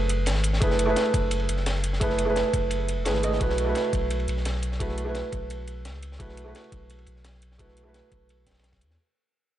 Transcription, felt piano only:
Already playing: A3 E4 G#4 B4
0.61 A3 E4 G#4 B4
0.86 A3 E4 G#4
0.90 B4
2.00 A3 E4 G#4 B4
2.25 A3 E4 G#4
2.30 B4
3.05 A3 E4 G#4 B4
3.22 A3 E4 G#4 D#5
3.40 A3 E4 F#4 B4
3.65 A3 E4 F#4
3.69 B4
4.79 A3 E4 F#4 B4
5.04 A3 E4 F#4
5.09 B4
6.19 A3 E4 F#4 B4
6.44 A3 E4 F#4
6.49 B4
7.58 A3 E4 F#4 B4
7.83 A3 E4 F#4
7.88 B4

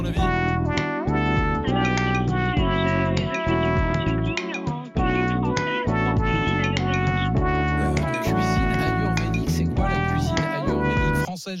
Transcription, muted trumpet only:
0.18 F#4
0.66 D4
1.08 A4
1.68 G4
2.29 F#4
2.59 E4
3.18 E4
4.99 F#4
5.46 B4
5.89 A4
6.19 A4
6.79 F#4
7.38 F#4
7.98 E4
8.28 F#4
9.80 G4
10.27 E4
10.63 C#5
10.70 B4

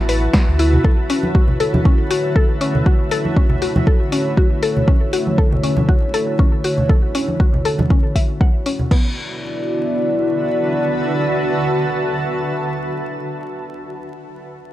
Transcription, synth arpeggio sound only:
0.09 B4
0.34 B3
0.59 E4
0.84 A4
1.10 C#4
1.35 F#4
1.60 A4
1.85 C#4
2.11 F#4
2.36 A4
2.61 C#4
2.86 F#4
3.11 A4
3.37 C#4
3.62 F#4
3.87 A4
4.12 C#4
4.37 F#4
4.63 A4
4.88 C#4
5.13 F#4
5.38 A4
5.63 C#4
5.89 F#4
6.14 A4
6.39 C#4
6.64 F#4
6.90 A4
7.15 C#4
7.40 F#4
7.65 A4
7.90 C#4
8.16 E5
8.41 F#5
8.66 C#4
8.91 B3

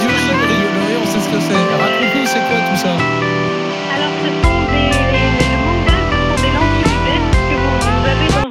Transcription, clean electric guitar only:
0.09 B4
0.34 D5
1.55 D5
1.80 E5
2.03 F5
2.26 G5
2.51 G5
3.00 E5
3.22 D5
4.44 F5
4.69 E5
4.91 D5
5.14 C5
5.39 C5
5.87 E5
6.12 D5
6.37 C5
6.61 B4
6.85 B4
7.34 C5
7.58 B4
7.82 A4
8.33 A4

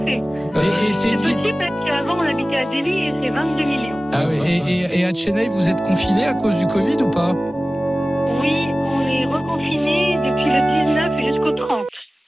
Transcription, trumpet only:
0.53 B4
0.89 B4
1.28 C#5
1.67 B4
2.04 A4
2.43 E4
2.84 F#4
5.27 A5
6.41 A5
7.53 A5
9.74 A5

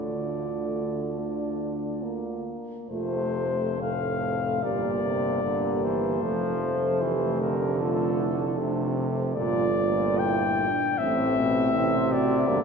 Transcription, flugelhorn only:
Already playing: D5
2.89 C5
3.81 F5
4.63 D5
5.84 C5
7.41 A#4
7.80 A4
9.35 D5
10.19 G5
10.98 E5
12.12 D5

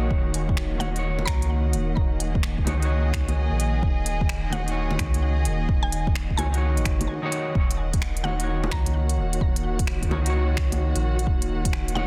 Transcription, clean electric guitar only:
Already playing: D#3 D#4 F#4 C#5
0.78 D#3 D#4 F#4
0.82 C#5
0.91 D#3 D#4
0.96 F#4 C#5
2.64 D#3 D#4 F#4 C#5
2.77 D#3 D#4
2.82 F#4 C#5
4.50 D#3 D#4 F#4 C#5
4.63 D#3 D#4
4.69 F#4 C#5
6.36 D#3 D#4 F#4 C#5
6.50 D#3 D#4
6.55 F#4 C#5
7.22 D#3 D#4 F#4 C#5
8.23 D#3 D#4 F#4
8.27 C#5
8.36 D#3 D#4
8.41 F#4 C#5
10.09 D#3 D#4 F#4 C#5
10.22 D#3 D#4
10.27 F#4 C#5
11.95 D#3 D#4 F#4
11.99 C#5

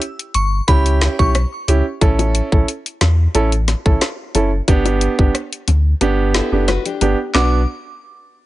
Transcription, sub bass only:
0.35 G1
0.68 C#2
1.19 B1
1.68 C#2
2.01 A1
2.52 A1
3.01 E2
3.35 A1
3.86 A1
4.35 F#1
4.68 G1
5.19 G1
5.68 D2
6.01 G1
6.52 F#1
7.01 G1
7.34 B1

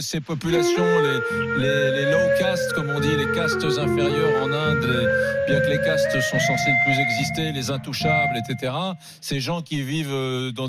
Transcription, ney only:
0.50 F4
0.76 A4
1.04 A#4
1.60 C5
1.88 C#5
2.42 C5
2.69 A#4
2.97 A4
3.24 A#4
3.52 F#4
3.81 F4
4.10 A4
4.38 A#4
4.94 C5
5.22 C#5
5.48 C5
5.77 C#5
6.05 D#5
6.32 F5
8.01 F5

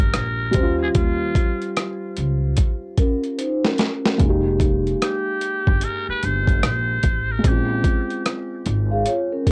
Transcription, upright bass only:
Already playing: G1
0.15 A#1
0.55 D#2
0.95 D#2
2.18 C#2
4.20 F1
5.68 G1
6.09 muted upright bass stroke
6.23 G1
6.64 A#1
7.04 A1
7.45 A#1
8.66 G#1

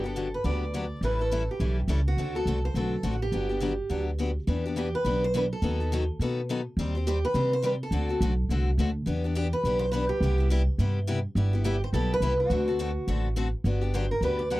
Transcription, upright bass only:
Already playing: G1
0.44 D2
1.01 A1
1.60 B1
1.88 C#2
2.17 D2
2.46 C2
2.74 B1
3.03 A1
3.32 G1
3.90 D2
4.47 E2
5.05 B1
5.62 D#2
6.19 B2
6.77 D#2
7.34 C3
7.91 D2
8.20 B1
8.49 C2
8.78 D2
9.06 E2
9.64 B1
10.21 C2
10.78 G2
11.35 G1
11.93 B1
12.20 C2
12.50 D2
13.07 A1
13.64 G1
14.21 D2

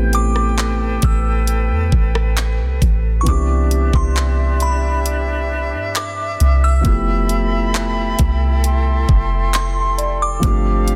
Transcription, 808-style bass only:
Already playing: A1
1.03 A1
1.70 E2
1.93 A1
2.60 C2
2.82 A1
3.27 C2
3.94 C2
5.73 G2
6.41 C2
6.85 F1
8.20 C2
9.09 F1
10.43 G1

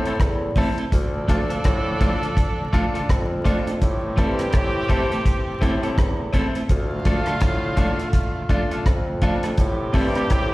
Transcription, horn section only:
Already playing: E3 C4 A4
0.92 F3 D4 A4
3.82 E3 C4 G4
6.70 D3 A3 F4
9.58 E3 C4 G4

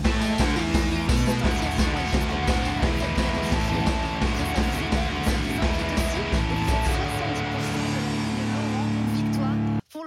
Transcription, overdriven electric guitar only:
0.05 A2 A3
0.40 D2 D3
0.56 E2 E3
1.08 B2 B3
1.43 D2 A2 D3 A3 F#4
1.60 D3 A3 F#4
1.77 A2 D3 A3 F#4
1.94 D3 A3 F#4
2.29 D3 A3 F#4
2.47 D2 A2 D3 A3 F#4
2.82 E2 B2 E3 G#3 B3 E4
3.00 E3 G#3 B3 E4
3.17 E3 G#3 B3 E4
3.33 E3 G#3 B3 E4
3.51 A2 E3 A3 C#4 E4 A4
3.69 A3 C#4 E4 A4
3.86 A2 E3 A3 C#4 E4 A4
4.21 D2 A2 D3 A3 F#4
4.39 D3 A3 F#4
4.57 A2 D3 A3 F#4
4.75 D3 A3 F#4
5.10 D3 A3 F#4
5.27 D2 A2 D3 A3 F#4
5.63 E2 B2 E3 G#3 B3 E4
5.80 E3 G#3 B3 E4
5.98 E3 G#3 B3 E4
6.14 E3 G#3 B3 E4
6.33 A2 E3 A3 C#4 E4 A4
6.50 A3 C#4 E4 A4
6.69 A2 E3 A3 C#4 E4 A4
6.85 D2 A2 D3 A3
6.89 F#4

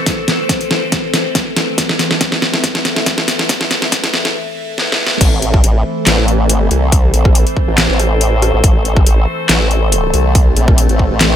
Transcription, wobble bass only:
5.21 A1
5.64 A1
6.07 A1
6.51 G#1
6.71 C2
7.14 A#1
7.68 A1
7.89 A1
8.54 A1
8.64 A1
9.06 A1
9.49 A1
10.14 C2
10.57 A#1
10.89 A1
11.11 A1

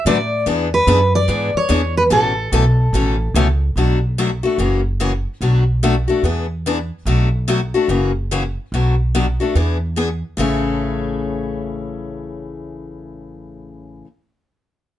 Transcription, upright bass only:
0.05 A2
0.46 E2
0.87 F#2
1.28 G#2
1.55 muted upright bass stroke
1.69 E2
2.11 A1
2.52 B1
2.93 A1
3.34 C#2
3.76 B1
4.58 F#1
5.41 B1
6.23 E2
7.05 B1
7.88 F#1
8.72 B1
9.55 E2
10.37 A1

